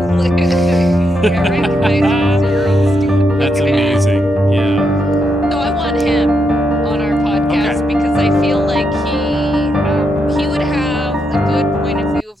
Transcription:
Already playing: A#1 A#3 C4 A4 A#4 C5 D5
0.09 F2
0.30 C4 D5
0.51 F2 C5
0.72 C4 A4
0.92 F2
1.15 C4 D5
1.36 C2 D5
1.57 D4 A#4
1.78 G2
2.01 D4 E5
2.21 G2 D5
2.43 D4 A#4
2.65 G2
2.86 D4 E5
3.08 G2 D5
3.29 D4 A#4
3.50 G2
3.72 D4 E5
3.93 G2 D5
4.15 D4 A#4
4.36 G2
4.57 D4 E5
4.77 G1 D5
4.99 D4 A#4
5.21 D2
5.42 D4 F5
5.64 D2 D5
5.84 D4 A#4
6.07 D2
6.28 D4 F5
6.49 D2 D5
6.71 D4 A#4
6.90 D2
7.12 D4 F5
7.33 D2 D5
7.56 D4 A#4
7.75 D2
7.94 D4 F5
8.14 G1 D5
8.34 D4 C5
8.54 D2
8.75 D4 A#5
8.94 D2 D5
9.12 D4 C5
9.32 D2
9.53 D4 A#5
9.74 G1 D5
9.96 D2 C5
10.16 D2
10.35 D4 A#5
10.56 D2 D5
10.75 D4 C5
10.94 D2
11.13 D4 A#5
11.33 G1 F5
11.53 D4 D5
11.74 D2
11.95 D4 A#5
12.14 D2 F5

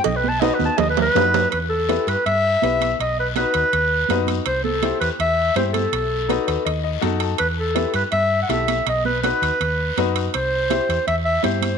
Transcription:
0.04 B1 D#5, cowbell, high conga, low conga, long guiro
0.17 B4
0.24 high conga
0.29 A5
0.41 D#4 F#4 B4 D#5, high conga, high timbale, short guiro
0.54 B4
0.59 D#2, high conga, short guiro
0.65 A5
0.78 D#2 D#5, cowbell, low conga, low timbale, long guiro
0.90 B4
0.97 low conga, low timbale
1.02 B4
1.15 F#2 D#4 F#4 B4, low conga, low timbale, short guiro
1.34 low conga, low timbale, short guiro
1.50 E2 B4, high conga, high timbale, long guiro
1.69 A4
1.89 E4 G4 B4, high conga, high timbale, short guiro
2.07 G2 B4, high timbale, short guiro
2.26 G2 E5, high conga, high timbale, long guiro
2.62 B1 E4 G4 B4, high conga, high timbale, short guiro
2.80 high conga, high timbale, short guiro
2.99 B1 D#5, high conga, high timbale, long guiro
3.20 B4
3.36 D#4 F#4 B4, high conga, high timbale, short guiro
3.54 D#2, high timbale, short guiro
3.73 D#2, high conga, high timbale, long guiro
4.09 F#2 D#4 F#4 B4, high conga, high timbale, low timbale, short guiro
4.27 high conga, high timbale, short guiro
4.46 C2 C5, high conga, high timbale, long guiro
4.64 A4, high conga
4.83 E4 G4 C5, high conga, high timbale, short guiro
5.00 E2 B4, high timbale, short guiro
5.19 E2 E5, high conga, high timbale, long guiro
5.56 G2 E4 G4 C5, high conga, high timbale, low timbale, short guiro
5.73 A4, high conga, high timbale, short guiro
5.92 B1, high conga, high timbale, long guiro
6.29 D#4 F#4 B4, high conga, high timbale, short guiro
6.47 D#2 B4, high timbale, short guiro
6.65 D#2 D#5, high conga, high timbale, long guiro
6.84 D#5
7.01 F#2 D#4 F#4 A4 F#5, high conga, high timbale, short guiro
7.20 A5, high timbale, short guiro
7.38 E2 B4, high conga, high timbale, long guiro
7.60 A4
7.75 E4 G4 B4, high conga, high timbale, short guiro
7.94 G2 B4, high timbale, short guiro
8.12 G2 E5, high conga, high timbale, long guiro
8.42 F#5
8.49 B1 E4 G4 A4 E5, high conga, high timbale, short guiro
8.68 high conga, high timbale, short guiro
8.86 B1 D#5, high conga, high timbale, long guiro
9.05 B4, high conga
9.23 D#4 F#4 B4, high conga, high timbale, short guiro
9.42 D#2, high timbale, short guiro
9.60 D#2, high conga, high timbale, long guiro
9.97 F#2 D#4 F#4 B4, high conga, high timbale, short guiro
10.16 high timbale, short guiro
10.34 C2 C5, high conga, high timbale, long guiro
10.70 E4 G4 C5, high conga, high timbale, short guiro
10.89 E2, high timbale, short guiro
11.07 E2 E5, high conga, high timbale, long guiro
11.25 E5
11.43 G2 E4 G4 C5, high conga, high timbale, short guiro
11.62 high conga, high timbale, short guiro

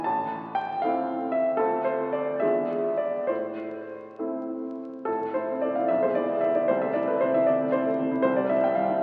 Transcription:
0.04 A1 A5
0.55 G5
0.82 A3 C4 E4 F5
1.32 E5
1.57 D2 A3 C4 F4 A4
1.85 C5
2.13 D5
2.40 E2 G#3 D4 F4 E5
2.98 D5
3.27 A2 C5
4.19 A3 C4 E4
5.05 A2 A4
5.21 A3
5.34 E4 C5
5.50 C4
5.62 A3 D5
5.75 E4 F5
5.88 B1 E5
6.03 G#3 C5
6.15 E4 D5
6.30 B3
6.41 G#3 E5
6.55 E4 D5
6.68 C2 C5
6.82 A3 E5
6.94 E4 D5
7.07 A3 B4
7.21 C3 C5
7.34 E4 E5
7.46 C3 D5
7.62 A3
7.72 E4 C5
7.86 A3
7.99 C3
8.12 E4
8.22 C2 C5
8.36 G3 D5
8.49 E4 E5
8.64 C4 G5
8.75 G3 F5
8.91 E4

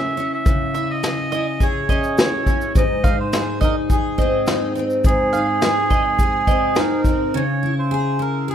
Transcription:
Already playing: C#3 C#4 E4 G#4 E5
0.17 C#4, shaker
0.34 E5
0.46 C#3, kick, shaker
0.74 E4 E5, shaker
0.91 D#5
1.03 G#4, snare, shaker
1.32 E4 D#5, shaker
1.60 G#4 C#5, kick, shaker
1.89 C#4 D#5, kick, shaker
2.04 shaker
2.18 E4 C#5, snare, shaker
2.46 C#4, kick, shaker
2.61 shaker
2.75 G#2 D#5, kick, shaker
3.04 D#4 F5, kick, shaker
3.20 C5
3.33 G#4, snare, shaker
3.61 D#4 A#4 D#5, kick, shaker
3.90 G#4, kick, shaker
4.18 C4 D#5, kick, shaker
4.47 D#4, snare, shaker
4.75 C4, shaker
4.90 shaker
5.04 G#2 G#4, kick, shaker
5.33 D#4 F5, shaker
5.62 G#4, snare, shaker
5.90 D#4 D#5, kick, shaker
6.19 G#4, kick, shaker
6.47 C4 D#5, kick, shaker
6.75 D#4 A#4, snare, shaker
7.04 C4, kick, shaker
7.34 C#3 C#5
7.63 E4
7.78 C5
7.91 G#4
8.19 E4 A#4
8.48 G#4

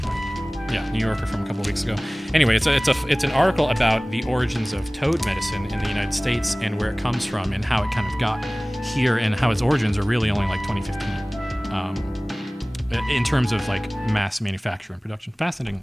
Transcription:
0.03 E1 G2 B5, kick, closed hi-hat
0.22 closed hi-hat
0.36 E3, closed hi-hat
0.53 G1 G5, closed hi-hat
0.68 D4, cross-stick, snare, closed hi-hat
0.86 closed hi-hat
1.00 G2 E5, closed hi-hat
1.18 kick, closed hi-hat
1.31 G2, closed hi-hat
1.64 G1 E3, kick, closed hi-hat
1.83 closed hi-hat
1.97 cross-stick, snare, closed hi-hat
2.15 closed hi-hat
2.28 B1, closed hi-hat
2.46 kick, closed hi-hat
2.61 A2 B5, kick, closed hi-hat
2.81 closed hi-hat
2.93 D3, kick, closed hi-hat
3.11 A1 G#5, closed hi-hat
3.26 B3, cross-stick, snare, closed hi-hat
3.44 closed hi-hat
3.58 A2 A5, closed hi-hat
3.76 closed hi-hat
3.90 A2, closed hi-hat
4.22 B1 D3, closed hi-hat
4.40 kick, closed hi-hat
4.55 cross-stick, snare, closed hi-hat
4.73 kick, closed hi-hat
4.86 closed hi-hat
5.04 D#2, closed hi-hat
5.19 E1 G2 B5, kick, closed hi-hat
5.39 closed hi-hat
5.52 E3, closed hi-hat
5.70 G1 G5, closed hi-hat
5.85 D4, cross-stick, snare, closed hi-hat
6.02 closed hi-hat
6.16 G2 E5, closed hi-hat
6.34 kick, closed hi-hat
6.48 G2, closed hi-hat
6.80 G1 E3, kick, closed hi-hat
6.99 closed hi-hat
7.13 cross-stick, snare, closed hi-hat
7.31 closed hi-hat
7.44 B1, closed hi-hat
7.63 kick, closed hi-hat
7.77 A2 B5, kick, closed hi-hat
7.97 closed hi-hat
8.09 D3, kick, closed hi-hat
8.27 A1 G#5, closed hi-hat
8.42 B3, cross-stick, snare, closed hi-hat
8.60 closed hi-hat
8.73 A2 A5, closed hi-hat
8.92 closed hi-hat
9.06 A2, closed hi-hat
9.24 closed hi-hat
9.38 B1 D3, closed hi-hat
9.56 kick, closed hi-hat
9.71 cross-stick, snare, closed hi-hat
9.89 kick, closed hi-hat
10.02 closed hi-hat
10.20 D#2, closed hi-hat
10.35 E1 G2 B5, kick, closed hi-hat
10.54 closed hi-hat
10.68 E3, closed hi-hat
10.85 G1 G5, closed hi-hat
11.01 D4, cross-stick, snare, closed hi-hat
11.18 closed hi-hat
11.32 G2 E5, closed hi-hat
11.50 kick, closed hi-hat
11.64 G2, closed hi-hat
11.96 G1 E3, kick, closed hi-hat
12.15 closed hi-hat
12.29 cross-stick, snare, closed hi-hat
12.47 closed hi-hat
12.60 B1, closed hi-hat
12.79 kick, closed hi-hat
12.94 A2 B5, kick, closed hi-hat
13.13 closed hi-hat
13.25 D3, kick, closed hi-hat
13.44 A1 G#5, closed hi-hat
13.58 B3, cross-stick, snare, closed hi-hat
13.76 closed hi-hat
13.90 A2 A5, closed hi-hat
14.08 closed hi-hat

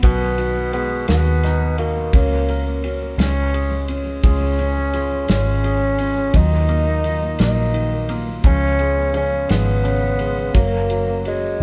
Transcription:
Already playing: B3 C#4
0.03 B1 B2 D#3 B3 F#4, kick, ride
0.22 B3
0.38 D#4 F#4, ride
0.56 B3
0.73 G#3 B3 F#4, ride
0.90 B3
1.08 D#2 D#3 B3 F#4, snare, ride
1.26 B3
1.43 D#4, snare, ride
1.61 B3
1.78 A#3 F#4, ride
1.96 B3
2.13 C#2 A#3 C#4 F#4, kick, ride
2.31 A#3
2.49 C#4 A#4, ride
2.67 A#3
2.84 C#4 F#4, ride
3.01 A#3
3.18 C#2 G#3 C#4 F4, snare, ride
3.35 G#3
3.52 C#4 G#4, ride
3.70 G#3
3.88 C#4 F4, ride
4.06 G#3
4.24 C#2 G#3 C#4 F4 G#4, kick, ride
4.42 G#3
4.59 C#4, ride
4.76 G#3
4.94 F4 G#4, ride
5.12 G#3
5.28 G#1 G#3 C#4 F4, snare, ride
5.45 G#3
5.64 C#4 G#4, ride
5.81 G#3
5.98 C#4 F4, ride
6.16 G#3
6.33 D#2 D#3 F#3 D#4 F4, kick, ride
6.51 A#3
6.69 A#3 D#4, ride
6.86 A#3
7.04 D#3 F4, ride
7.22 A#3
7.39 A#1 F#3 A#3 D#4 F4, snare, ride
7.58 A#3
7.74 D#3 D#4, ride
7.93 A#3
8.09 A#3 F4, ride
8.28 A#3
8.44 C#2 C#3 F3 C#4 G#4, kick, ride
8.63 B3
8.79 G#3 C#4, ride
8.98 B3
9.14 C#3 C#4 G#4, ride
9.32 B3
9.49 G#1 F3 G#3 B3 G#4, snare, ride
9.67 B3
9.84 C#3 C#4, ride
10.01 B3
10.19 G#3 G#4, ride
10.37 B3
10.54 F#1 F#3 A#3 F#4, kick, ride
10.73 A#3
10.90 F#3 C#4, ride
11.07 A#3
11.25 F#3 G#3 F#4, ride
11.43 A#3

